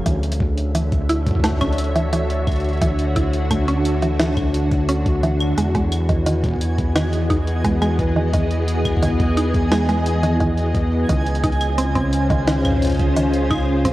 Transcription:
Already playing: G#4
0.06 D2 D3 E3, kick, closed hi-hat
0.23 closed hi-hat
0.31 E5, closed hi-hat
0.39 F#4, kick
0.58 D4, closed hi-hat
0.75 E3, closed hi-hat
0.92 C#5, kick, closed hi-hat
1.09 E4, closed hi-hat
1.27 kick, closed hi-hat
1.31 kick
1.35 kick
1.39 kick
1.44 A3, kick, snare, closed hi-hat
1.48 kick
1.52 kick
1.57 kick
1.61 C#4, kick, closed hi-hat, claves
1.73 closed hi-hat
1.78 closed hi-hat
1.84 closed hi-hat
1.96 E3, closed hi-hat
2.13 E3, closed hi-hat
2.30 closed hi-hat
2.47 kick, closed hi-hat, claves
2.52 closed hi-hat
2.56 closed hi-hat
2.60 closed hi-hat
2.64 closed hi-hat
2.69 closed hi-hat
2.73 closed hi-hat
2.77 closed hi-hat
2.82 E3, kick, closed hi-hat
2.99 closed hi-hat
3.16 E4, kick, closed hi-hat
3.33 closed hi-hat
3.51 A3, kick, closed hi-hat, claves
3.68 C#4, closed hi-hat
3.85 closed hi-hat
4.02 E3, closed hi-hat
4.20 E3, snare, closed hi-hat
4.37 kick, closed hi-hat, claves
4.54 closed hi-hat
4.71 kick, closed hi-hat
4.89 C#4, closed hi-hat
5.06 kick, closed hi-hat
5.23 E3, closed hi-hat
5.40 claves
5.58 E2 E3 G#3 G#5, closed hi-hat
5.75 G#3, kick, closed hi-hat
5.92 B3 D#5, closed hi-hat, claves
6.09 D#3, kick, closed hi-hat
6.27 D#3, closed hi-hat
6.39 G#4
6.44 kick, closed hi-hat
6.46 kick
6.49 kick
6.51 kick
6.54 kick
6.56 kick
6.59 kick, closed hi-hat
6.78 kick, closed hi-hat
6.96 D#3, snare, closed hi-hat, claves
7.13 closed hi-hat
7.30 D#4, kick, closed hi-hat
7.47 closed hi-hat
7.64 G#3, kick, closed hi-hat
7.82 G#3, closed hi-hat, claves
7.99 kick, closed hi-hat
8.16 D#3
8.33 D#3, kick, closed hi-hat
8.51 closed hi-hat
8.68 closed hi-hat
8.85 kick, closed hi-hat, claves
8.97 kick
9.02 D#3, closed hi-hat
9.08 kick
9.20 kick, closed hi-hat
9.37 D#4, closed hi-hat
9.54 kick, closed hi-hat
9.71 G#3, snare, closed hi-hat, claves
9.89 G#3, closed hi-hat
10.06 closed hi-hat
10.23 D#3, closed hi-hat
10.40 D#3, kick, closed hi-hat
10.58 closed hi-hat
10.75 kick, closed hi-hat
11.09 C#2 C#3 D#3, kick, closed hi-hat
11.27 closed hi-hat
11.34 F4, closed hi-hat
11.44 D#4 C5, kick, closed hi-hat
11.52 C#4, closed hi-hat
11.61 closed hi-hat, claves
11.78 C4, closed hi-hat
11.95 C4, kick, closed hi-hat
12.13 closed hi-hat
12.30 D#3, kick, closed hi-hat
12.47 D#3, snare, closed hi-hat
12.64 kick, closed hi-hat, claves
12.70 kick
12.76 kick
12.82 kick, closed hi-hat
12.84 closed hi-hat
12.87 kick, closed hi-hat
12.89 closed hi-hat
12.92 kick, closed hi-hat
12.94 closed hi-hat
12.96 kick, closed hi-hat
12.99 closed hi-hat
13.16 D#3, closed hi-hat
13.33 closed hi-hat
13.51 D#4, kick, closed hi-hat, claves
13.53 claves
13.61 claves
13.85 C4, kick, closed hi-hat

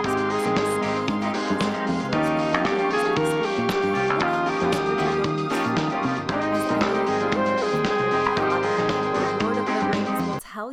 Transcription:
Already playing: G#3 C4 D#4 G4 G#4 C6
0.04 G#1 G#3 C4 D#4 G4 G#4 F5, kick, closed hi-hat
0.17 muted clean electric guitar stroke, closed hi-hat
0.29 C4 D#4 G#4, open hi-hat
0.43 A#1 D#3 G#3 C4 D#4 G4 G#4, closed hi-hat
0.56 G#1, kick, snare
0.69 muted clean electric guitar stroke, closed hi-hat
0.81 G#1 C4 D#4 G4, open hi-hat
0.95 muted clean electric guitar stroke, closed hi-hat
1.08 G#2, muted clean electric guitar stroke, kick, closed hi-hat
1.22 C4 D#4 G4, closed hi-hat
1.34 G#3 C4 D#4 G4, muted clean electric guitar stroke, open hi-hat
1.42 G#4
1.48 G2, muted clean electric guitar stroke, closed hi-hat
1.60 G#2, muted clean electric guitar stroke, kick, snare
1.73 C4 D#4 G4, closed hi-hat
1.87 F2, muted clean electric guitar stroke, open hi-hat
2.00 C#2, muted clean electric guitar stroke, closed hi-hat
2.12 D#2 F3 A#3 C#4 D#4 F4 G4 C#6, kick, closed hi-hat
2.26 closed hi-hat
2.39 muted clean electric guitar stroke, open hi-hat
2.52 F2 F3 A#3 C#4 D#4 F4 F#4 G4, closed hi-hat
2.59 G4
2.65 G2 G4, muted clean electric guitar stroke, kick, snare
2.77 C#4 F4 G4, closed hi-hat
2.89 D#2 C#4 F4 G4 G#4, open hi-hat
3.03 F3 A#3 C#4 D#4 G4, muted clean electric guitar stroke, closed hi-hat
3.15 D#3 A#4, muted clean electric guitar stroke, kick, closed hi-hat
3.29 muted clean electric guitar stroke, closed hi-hat
3.43 G4, open hi-hat
3.55 A#2, muted clean electric guitar stroke, closed hi-hat
3.67 muted clean electric guitar stroke, kick, snare
3.72 G4
3.81 G2, muted clean electric guitar stroke, closed hi-hat
3.93 C2 C#4 F4 G4, open hi-hat
4.07 C#2, muted clean electric guitar stroke, closed hi-hat
4.18 D#2 F3 A#3 C#4 D#4 F4 G4 D#6, kick, closed hi-hat
4.23 F4
4.33 muted clean electric guitar stroke, closed hi-hat
4.45 C#4 F4 A#4, open hi-hat
4.49 G4
4.59 F2 F3 A#3 C#4 D#4 F4 F#4 G4, closed hi-hat
4.68 G4
4.72 D#2, kick, snare
4.86 muted clean electric guitar stroke, closed hi-hat
4.97 D#2 C#4 F4 G4, open hi-hat
5.11 muted clean electric guitar stroke, closed hi-hat
5.23 D#3, muted clean electric guitar stroke, kick, closed hi-hat
5.38 muted clean electric guitar stroke, closed hi-hat
5.50 F3 A#3 C#4 D#4 F4 G4, open hi-hat
5.64 A#2 C#4 F4 G4, closed hi-hat
5.77 D#3, muted clean electric guitar stroke, kick, snare
5.90 C#4 F4 G4, closed hi-hat
6.03 C3 C#4 F4 G4, open hi-hat
6.17 G1, muted clean electric guitar stroke, closed hi-hat
6.28 G#1 G#3 C4 D#4 G4 G#4 C5 G5 C6, kick, closed hi-hat
6.42 closed hi-hat
6.54 muted clean electric guitar stroke, open hi-hat
6.68 A#1 G3 G#3 C4 D#4 G4 A#4, closed hi-hat
6.81 C2 G4, kick, snare
6.94 C4 D#4 G4, closed hi-hat
7.06 G#1 C4 D#4 G4 G#4, open hi-hat
7.20 G3 G#3 C4 D#4 F4, muted clean electric guitar stroke, closed hi-hat
7.32 G#2, muted clean electric guitar stroke, kick, closed hi-hat
7.36 C5
7.44 muted clean electric guitar stroke, closed hi-hat
7.58 open hi-hat
7.62 G#4
7.72 D#2, muted clean electric guitar stroke, closed hi-hat
7.85 muted clean electric guitar stroke, kick, snare
7.89 G#4
7.98 C2, muted clean electric guitar stroke, closed hi-hat
8.11 F1 C4 D#4 G4, open hi-hat
8.24 G1, muted clean electric guitar stroke, closed hi-hat
8.36 G#1 G3 G#3 C4 D#4 G4 A#4, kick, closed hi-hat
8.41 G4
8.50 muted clean electric guitar stroke, closed hi-hat
8.63 C4 D#4 G#4, open hi-hat
8.76 A#1 D#3 G#3 C4 D#4 G4 G#4, snare, closed hi-hat
8.89 G#1, kick, snare
9.01 muted clean electric guitar stroke, closed hi-hat
9.14 G#1 C4 D#4 G4, open hi-hat
9.28 muted clean electric guitar stroke, closed hi-hat
9.40 G#2, muted clean electric guitar stroke, kick, closed hi-hat
9.54 muted clean electric guitar stroke, closed hi-hat
9.66 G#3 C4 D#4 G4 G#4, open hi-hat
9.80 G2 C4 D#4 G4, closed hi-hat
9.93 G#2, kick, snare
10.06 C4 D#4 G4, closed hi-hat
10.19 F2, muted clean electric guitar stroke, open hi-hat
10.33 C#2, muted clean electric guitar stroke, closed hi-hat

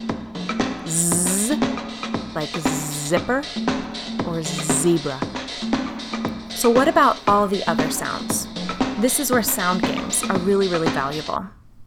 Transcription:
0.09 kick, closed hi-hat
0.35 open hi-hat, low conga
0.49 cross-stick, closed hi-hat, high conga
0.60 kick, snare, closed hi-hat
0.86 open hi-hat
1.01 closed hi-hat
1.12 kick, closed hi-hat
1.26 snare
1.38 open hi-hat
1.51 closed hi-hat, high conga
1.62 kick, snare, closed hi-hat
1.77 cross-stick
1.89 open hi-hat
2.03 cross-stick, closed hi-hat, high conga
2.14 kick, closed hi-hat, tambourine
2.29 tambourine
2.40 open hi-hat, tambourine
2.54 cross-stick, closed hi-hat, tambourine
2.65 kick, snare, closed hi-hat, tambourine
2.80 tambourine
2.91 open hi-hat, tambourine
3.05 closed hi-hat, tambourine
3.17 kick, cross-stick, closed hi-hat, tambourine
3.43 open hi-hat, tambourine
3.56 closed hi-hat, tambourine, high conga
3.68 kick, snare, closed hi-hat, tambourine
3.94 open hi-hat, tambourine
4.07 closed hi-hat, tambourine, high conga
4.19 kick, closed hi-hat, tambourine
4.34 tambourine
4.44 open hi-hat, tambourine, low conga
4.58 cross-stick, closed hi-hat, tambourine
4.70 kick, snare, closed hi-hat, tambourine
4.85 tambourine
4.96 open hi-hat, tambourine
5.10 closed hi-hat, tambourine
5.22 kick, closed hi-hat, tambourine
5.35 snare
5.48 open hi-hat, tambourine
5.62 closed hi-hat, tambourine, high conga
5.73 kick, snare, closed hi-hat, tambourine
5.86 cross-stick
5.99 open hi-hat, tambourine
6.12 cross-stick, closed hi-hat, tambourine, high conga
6.25 kick, closed hi-hat, tambourine
6.39 tambourine
6.50 open hi-hat, tambourine
6.64 cross-stick, closed hi-hat
6.76 kick, snare, closed hi-hat, tambourine
6.91 tambourine
7.02 open hi-hat, tambourine
7.16 closed hi-hat, tambourine
7.27 kick, cross-stick, closed hi-hat, tambourine
7.53 open hi-hat, tambourine
7.67 closed hi-hat, tambourine, high conga
7.79 kick, snare, closed hi-hat
8.04 open hi-hat, tambourine
8.19 closed hi-hat, tambourine, high conga
8.30 kick, closed hi-hat, tambourine
8.45 tambourine
8.56 open hi-hat, tambourine, low conga
8.69 cross-stick, closed hi-hat, tambourine
8.81 kick, snare, closed hi-hat, tambourine
8.96 tambourine
9.08 open hi-hat, tambourine
9.21 closed hi-hat, tambourine
9.33 kick, closed hi-hat, tambourine
9.47 snare
9.59 open hi-hat, tambourine
9.72 closed hi-hat, tambourine, high conga
9.83 kick, snare, closed hi-hat, tambourine
9.98 cross-stick, tambourine
10.10 open hi-hat, tambourine
10.23 cross-stick, closed hi-hat, tambourine, high conga
10.35 kick, closed hi-hat, tambourine
10.50 tambourine
10.61 open hi-hat, tambourine
10.74 cross-stick, closed hi-hat, tambourine
10.86 kick, snare, closed hi-hat, tambourine
11.01 tambourine
11.12 open hi-hat, tambourine
11.26 closed hi-hat, tambourine

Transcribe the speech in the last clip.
Z, like zipper or zebra. So, what about all the other sounds? This is where sound games are really, really valuable